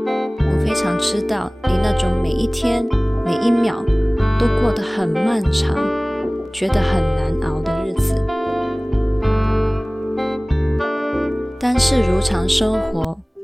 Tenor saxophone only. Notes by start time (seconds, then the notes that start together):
0.07 C4
0.69 D4
1.64 C4
2.62 E4
3.26 F4
4.20 A3
5.15 C4
5.76 D4
6.69 C4
7.65 E4
8.28 F4
9.22 A3
10.18 C4
10.80 D4
11.75 C4
12.73 E4